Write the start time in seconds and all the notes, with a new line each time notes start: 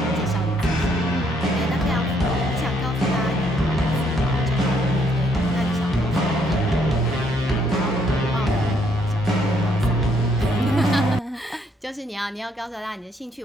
Already playing: D#2 D#3
0.06 snare
0.23 G#1 G#2, snare
0.63 D#1 D#2, kick, crash
0.82 F1 F2, kick
1.21 D#1 D#2
1.41 snare, open hi-hat
1.81 F1 F2, kick
2.20 C1 C2, kick, open hi-hat
2.99 snare, open hi-hat
3.41 snare
3.58 D#1 D#2, kick
3.78 kick, open hi-hat
4.17 C1 C2, kick
4.56 snare, open hi-hat
5.35 F1 F2, kick, open hi-hat
5.93 A#1 A#2, kick
6.12 D#1 D#2, open hi-hat
6.16 snare
6.52 G#1 G#2, kick, snare
6.72 D#1 D#2, kick
6.91 A#1 A#2, kick, open hi-hat
7.10 C2 C3
7.49 A#1 A#2, kick
7.69 snare, open hi-hat
8.07 C2 C3, kick
8.46 G#1 G#2, kick, open hi-hat
9.25 snare, open hi-hat
9.47 snare
9.83 A#1 A#2, kick
10.03 kick, open hi-hat
10.41 G#1 G#2, kick
10.81 snare, open hi-hat